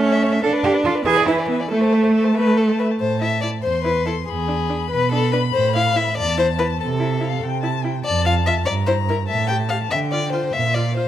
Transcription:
0.00 0.42 A3 loud
0.00 0.35 C#4 medium
0.00 0.14 C#5 medium
0.00 0.13 E5 medium
0.12 0.24 C#5 medium
0.12 0.24 E5 medium
0.22 0.34 C#5 medium
0.22 0.34 E5 medium
0.32 0.42 C#5 soft
0.32 0.43 E5 medium
0.42 0.98 D4 medium
0.42 0.51 A4 loud
0.42 0.55 A4 medium
0.42 0.53 F5 medium
0.52 0.65 B4 medium
0.52 0.65 D5 medium
0.63 0.72 G4 loud
0.63 0.76 A4 medium
0.63 0.76 F5 medium
0.74 0.85 B4 medium
0.74 0.85 D5 medium
0.84 0.92 F4 loud
0.84 0.97 A4 medium
0.84 0.96 F5 medium
0.95 1.05 B4 medium
0.95 1.05 D5 medium
1.05 1.62 E3 medium
1.05 1.26 G#4 loud
1.05 1.19 B4 medium
1.05 1.17 E5 medium
1.15 1.29 D5 medium
1.15 1.29 G#5 medium
1.27 1.35 E4 medium
1.27 1.41 B4 medium
1.27 1.40 E5 medium
1.39 1.48 D5 medium
1.39 1.48 G#5 medium
1.47 1.55 B3 medium
1.47 1.62 B4 soft
1.47 1.61 E5 medium
1.59 1.70 D5 medium
1.59 1.70 G#5 soft
1.69 2.76 A3 medium
1.69 2.28 A3 medium
1.69 1.83 A4 medium
1.69 1.85 E5 medium
1.81 1.95 C5 medium
1.81 1.94 A5 medium
1.93 2.04 A4 soft
1.93 2.05 E5 medium
2.03 2.13 C5 medium
2.03 2.13 A5 medium
2.14 2.26 A4 medium
2.14 2.26 E5 medium
2.24 2.35 C5 medium
2.24 2.37 A5 medium
2.35 2.93 A3 medium
2.35 2.59 B4 medium
2.35 2.48 E5 medium
2.47 2.57 A5 medium
2.58 2.79 A4 medium
2.58 2.70 E5 medium
2.69 2.81 A5 soft
2.79 2.87 B4 medium
2.79 2.92 E5 medium
2.91 3.00 A5 soft
3.00 3.53 A2 medium
3.00 3.21 C5 medium
3.00 3.60 A5 medium
3.21 3.28 E4 soft
3.21 3.41 E5 medium
3.42 3.50 E4 soft
3.42 3.50 D5 medium
3.63 4.17 E2 medium
3.63 3.84 C5 medium
3.63 4.30 C6 medium
3.84 3.92 E4 soft
3.84 4.06 B4 medium
4.06 4.13 E4 soft
4.06 4.15 A4 medium
4.28 4.81 E2 medium
4.28 4.90 G#4 medium
4.28 6.17 B5 medium
4.48 4.55 D4 medium
4.70 4.77 D4 soft
4.90 5.44 B2 medium
4.90 5.11 B4 medium
5.12 5.19 D4 soft
5.12 5.32 A4 medium
5.33 5.40 D4 medium
5.33 5.41 B4 medium
5.53 6.07 A2 medium
5.53 5.75 C5 medium
5.75 5.82 E4 medium
5.75 5.98 F5 medium
5.95 6.02 E4 medium
5.95 6.17 E5 medium
6.17 6.70 E2 medium
6.17 6.38 D5 loud
6.17 6.79 A5 medium
6.37 6.44 E4 medium
6.37 6.47 C5 medium
6.58 6.65 E4 medium
6.58 6.67 B4 medium
6.80 7.33 C3 medium
6.80 7.42 A4 medium
6.80 6.88 A5 medium
7.00 7.06 E4 medium
7.00 7.24 E5 medium
7.20 7.27 E4 medium
7.20 7.44 F5 medium
7.43 7.95 C3 medium
7.43 7.62 G5 medium
7.63 7.70 E4 medium
7.63 7.85 A5 medium
7.84 7.91 E4 medium
7.84 8.04 G5 medium
8.05 8.57 F2 medium
8.05 8.24 D5 medium
8.05 8.68 A5 medium
8.26 8.32 F4 medium
8.26 8.34 F5 medium
8.46 8.53 F4 medium
8.46 8.54 E5 medium
8.66 9.19 G2 medium
8.66 8.74 D5 medium
8.66 9.29 A#5 medium
8.87 8.94 E4 medium
8.87 8.95 C5 medium
9.09 9.16 E4 medium
9.09 9.17 A#4 medium
9.29 9.81 A2 medium
9.29 9.47 E5 medium
9.29 9.92 A5 medium
9.48 9.57 G4 soft
9.48 9.56 G5 medium
9.69 9.77 G4 soft
9.69 9.77 F5 medium
9.91 10.43 D3 medium
9.91 9.99 E5 medium
9.91 10.54 G5 medium
10.12 10.19 F4 soft
10.12 10.32 D5 medium
10.32 10.39 F4 soft
10.32 10.54 C5 medium
10.52 11.08 A#2 medium
10.52 10.76 E5 medium
10.52 11.08 F5 medium
10.74 10.81 F4 soft
10.74 10.96 D5 medium
10.96 11.03 F4 soft
10.96 11.08 C5 medium

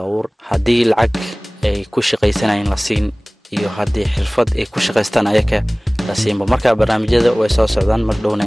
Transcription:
0.54 kick loud
0.54 closed hi-hat medium
0.84 closed hi-hat medium
1.02 kick medium
1.02 closed hi-hat soft
1.14 snare loud
1.14 closed hi-hat medium
1.44 closed hi-hat medium
1.63 kick medium
1.63 closed hi-hat medium
1.75 closed hi-hat medium
2.05 closed hi-hat medium
2.23 kick medium
2.23 closed hi-hat soft
2.36 snare loud
2.36 closed hi-hat medium
2.66 kick medium
2.66 closed hi-hat medium
2.84 closed hi-hat medium
2.96 kick loud
2.96 closed hi-hat medium
3.26 closed hi-hat medium
3.45 closed hi-hat soft
3.57 snare loud
3.57 closed hi-hat medium
3.87 kick medium
3.87 closed hi-hat medium
4.05 kick medium
4.05 closed hi-hat medium
4.17 kick loud
4.17 closed hi-hat medium
4.47 kick medium
4.47 closed hi-hat medium
4.66 closed hi-hat soft
4.78 snare loud
4.78 closed hi-hat medium
5.08 closed hi-hat medium
5.26 closed hi-hat medium
5.38 5.74 A1 loud
5.38 kick loud
5.38 closed hi-hat medium
5.69 closed hi-hat medium
5.87 kick medium
5.87 closed hi-hat soft
5.99 6.07 A2 soft
5.99 snare loud
5.99 closed hi-hat medium
6.18 6.27 A2 medium
6.29 closed hi-hat medium
6.48 6.57 A1 medium
6.48 kick medium
6.48 closed hi-hat medium
6.60 closed hi-hat medium
6.78 6.87 B1 loud
6.90 closed hi-hat medium
7.08 7.17 A1 medium
7.08 kick medium
7.08 closed hi-hat soft
7.20 snare loud
7.20 closed hi-hat medium
7.50 7.64 B1 medium
7.50 kick medium
7.50 closed hi-hat medium
7.69 7.78 A#1 medium
7.69 closed hi-hat medium
7.81 8.17 A1 loud
7.81 kick loud
7.81 closed hi-hat medium
8.12 snare medium
8.12 closed hi-hat medium
8.30 closed hi-hat soft

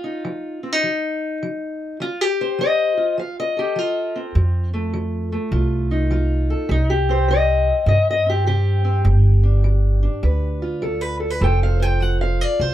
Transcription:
0.00 0.19 F3 medium
0.00 0.63 D#4 soft
0.00 0.77 F4 medium
0.25 0.79 F3 medium
0.63 0.72 C4 soft
0.72 2.00 D#4 soft
0.83 1.37 F3 medium
1.43 1.96 F3 medium
2.00 2.54 F3 medium
2.00 2.21 F4 medium
2.21 2.97 G4 medium
2.41 3.18 C5 medium
2.59 3.13 F3 medium
2.59 3.18 D#5 loud
2.97 3.57 F4 soft
3.17 3.72 F3 medium
3.17 3.38 F5 medium
3.40 4.16 D#5 loud
3.57 3.78 G4 medium
3.57 4.33 A4 soft
3.76 4.30 F3 medium
3.76 5.51 F4 medium
4.16 4.73 C4 soft
4.35 5.36 F2 medium
4.35 4.89 F3 medium
4.74 5.31 A3 soft
4.93 5.48 F3 medium
5.32 6.67 A3 soft
5.52 6.53 C2 medium
5.52 6.06 F3 medium
5.52 6.10 F4 soft
5.91 6.67 D#4 soft
6.11 6.65 F3 medium
6.11 6.67 F4 soft
6.50 6.70 A4 soft
6.69 7.70 C2 medium
6.69 7.24 C3 medium
6.69 6.90 D#4 medium
6.90 7.68 G4 medium
7.09 8.25 C4 soft
7.09 7.29 C5 medium
7.28 7.83 C3 medium
7.28 7.87 D#5 medium
7.86 9.06 G2 medium
7.86 8.42 C3 medium
7.86 8.07 D#5 medium
8.11 8.28 D#5 medium
8.26 8.83 C4 soft
8.26 8.46 G4 medium
8.46 9.01 C3 medium
8.46 10.62 G4 medium
8.84 9.05 C4 soft
9.05 10.06 G1 medium
9.05 9.60 G3 medium
9.43 10.01 D4 soft
9.64 10.19 G3 medium
10.03 11.39 D4 soft
10.23 11.43 D2 medium
10.23 10.78 G3 medium
10.23 10.82 B4 soft
10.62 11.39 F4 soft
10.82 11.37 G3 medium
10.82 11.01 A4 soft
11.01 11.20 B4 soft
11.20 11.30 A4 soft
11.30 11.41 B4 soft
11.40 12.43 F1 medium
11.40 11.96 F3 medium
11.40 12.73 F4 soft
11.40 12.73 A4 soft
11.40 11.79 C5 soft
11.40 11.62 G5 medium
11.63 11.82 F5 medium
11.80 12.41 C5 soft
11.80 12.02 G5 medium
12.00 12.55 F3 medium
12.00 12.21 F#5 medium
12.21 12.73 F5 medium
12.41 12.61 D5 loud
12.60 12.73 C2 medium
12.60 12.73 F3 medium
12.60 12.73 C5 medium

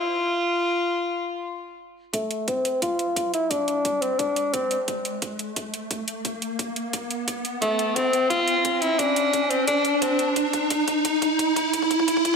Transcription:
0.00 1.79 F4 loud
2.14 2.46 A3 medium
2.14 kick medium
2.14 closed hi-hat medium
2.14 riser medium
2.31 closed hi-hat medium
2.48 2.80 C4 loud
2.48 kick medium
2.48 closed hi-hat medium
2.65 closed hi-hat medium
2.82 3.30 F4 loud
2.82 kick medium
2.82 closed hi-hat medium
2.99 closed hi-hat medium
3.16 kick medium
3.16 closed hi-hat medium
3.34 3.52 E4 loud
3.34 closed hi-hat medium
3.51 4.03 D4 loud
3.51 kick medium
3.51 closed hi-hat medium
3.68 closed hi-hat medium
3.85 kick medium
3.85 closed hi-hat medium
4.02 4.21 C4 medium
4.02 closed hi-hat medium
4.19 4.55 D4 loud
4.19 kick medium
4.19 closed hi-hat medium
4.36 closed hi-hat medium
4.53 4.80 C4 medium
4.53 kick medium
4.53 closed hi-hat medium
4.71 closed hi-hat medium
4.88 kick medium
4.88 closed hi-hat medium
5.05 closed hi-hat medium
5.22 kick medium
5.22 closed hi-hat medium
5.39 closed hi-hat medium
5.56 kick medium
5.56 closed hi-hat medium
5.74 closed hi-hat medium
5.91 kick medium
5.91 closed hi-hat medium
6.08 closed hi-hat medium
6.25 kick medium
6.25 closed hi-hat medium
6.42 closed hi-hat medium
6.59 kick medium
6.59 closed hi-hat medium
6.76 closed hi-hat medium
6.93 kick medium
6.93 closed hi-hat medium
7.11 closed hi-hat medium
7.28 kick medium
7.28 closed hi-hat medium
7.45 closed hi-hat medium
7.62 7.98 A3 loud
7.62 kick loud
7.62 closed hi-hat medium
7.79 closed hi-hat medium
7.96 8.29 C4 loud
7.96 kick loud
7.96 closed hi-hat medium
8.13 closed hi-hat medium
8.30 8.83 F4 loud
8.30 kick loud
8.30 closed hi-hat medium
8.48 closed hi-hat medium
8.65 kick loud
8.65 closed hi-hat medium
8.81 9.00 E4 loud
8.81 closed hi-hat medium
8.98 9.51 D4 loud
8.98 kick loud
8.98 closed hi-hat medium
9.16 closed hi-hat medium
9.33 kick loud
9.33 closed hi-hat medium
9.50 9.67 C4 medium
9.50 closed hi-hat medium
9.67 10.03 D4 loud
9.67 kick loud
9.67 closed hi-hat medium
9.85 closed hi-hat medium
10.02 10.28 C4 medium
10.02 kick loud
10.02 closed hi-hat medium
10.19 closed hi-hat medium
10.36 kick loud
10.36 closed hi-hat medium
10.53 kick loud
10.53 closed hi-hat medium
10.70 kick loud
10.70 closed hi-hat medium
10.88 kick loud
10.88 closed hi-hat medium
11.05 kick loud
11.05 closed hi-hat medium
11.22 kick loud
11.22 closed hi-hat medium
11.39 kick loud
11.39 closed hi-hat loud
11.56 kick loud
11.56 closed hi-hat medium
11.73 kick loud
11.73 closed hi-hat loud
11.82 kick medium
11.91 kick loud
11.91 closed hi-hat medium
12.00 kick medium
12.08 kick loud
12.08 closed hi-hat loud
12.17 kick medium
12.25 kick loud
12.25 closed hi-hat medium

